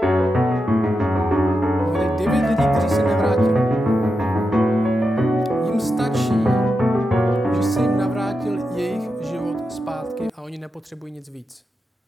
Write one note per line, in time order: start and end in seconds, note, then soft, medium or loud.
0.02 0.23 F#2 medium
0.02 1.27 F#4 medium
0.02 0.19 C#5 medium
0.19 0.35 B4 medium
0.35 0.55 B2 medium
0.35 0.51 A4 medium
0.51 1.29 G#4 medium
0.68 0.83 A2 medium
0.83 0.99 G#2 medium
1.00 1.15 F#2 medium
1.15 1.31 E2 medium
1.31 1.51 F#2 medium
1.31 2.55 D4 medium
1.31 1.47 F#4 medium
1.47 1.63 G#4 medium
1.62 1.82 F#2 medium
1.62 1.78 A4 medium
1.79 1.95 B4 medium
1.95 2.15 E2 medium
1.95 2.15 C#5 medium
2.26 2.47 D2 medium
2.26 2.43 D5 medium
2.43 2.59 E5 medium
2.58 2.74 C#2 medium
2.58 3.21 C#4 medium
2.58 2.79 F5 medium
2.75 2.91 F2 medium
2.91 3.07 G#2 medium
2.91 3.11 C#5 medium
3.05 3.22 F#2 medium
3.22 3.38 G#2 medium
3.22 4.48 B3 medium
3.22 3.85 B4 medium
3.38 3.54 A2 medium
3.55 3.71 B2 medium
3.71 3.87 C#3 medium
3.86 4.02 A2 medium
3.86 4.49 A4 medium
4.03 4.19 G#2 medium
4.19 4.35 F#2 medium
4.35 4.52 G#2 medium
4.52 5.15 A2 medium
4.52 5.15 F#4 medium
4.52 4.72 B4 medium
4.85 5.01 C#5 medium
5.02 5.17 D5 medium
5.17 5.38 B2 medium
5.17 5.33 D4 medium
5.17 6.42 F#4 medium
5.17 6.42 F#5 medium
5.33 5.49 C#4 soft
5.50 5.70 E3 medium
5.50 5.65 B3 medium
5.68 6.44 A3 medium
5.82 5.97 D3 medium
5.99 6.14 C#3 medium
6.14 6.30 B2 medium
6.30 6.46 A2 medium
6.45 6.66 B2 medium
6.45 6.65 G3 medium
6.45 6.61 G4 medium
6.45 6.62 B4 medium
6.63 6.78 B4 medium
6.79 6.99 B2 medium
6.79 6.99 A3 medium
6.79 6.94 A4 medium
6.95 7.10 G4 medium
7.11 7.31 A#2 medium
7.11 7.26 A#3 medium
7.11 7.73 F#4 medium
7.11 7.73 C#5 medium
7.27 7.42 B3 medium
7.44 7.64 G2 medium
7.44 7.59 C#4 medium
7.60 7.75 D4 medium
7.76 10.00 B2 medium
7.76 7.91 B3 medium
7.76 8.07 D4 medium
7.76 10.00 D5 medium
7.93 8.08 C#4 medium
8.08 8.24 D4 medium
8.25 8.40 E4 soft
8.40 8.56 D4 medium
8.57 8.72 C#4 medium
8.74 8.89 B3 medium
8.90 9.05 A3 soft
9.07 9.22 B3 soft
9.22 9.38 C#4 soft
9.39 9.54 D4 medium
9.54 9.70 E4 soft
9.71 9.86 D4 soft
9.86 10.02 C#4 medium
10.02 10.18 B3 soft
10.20 10.30 A3 medium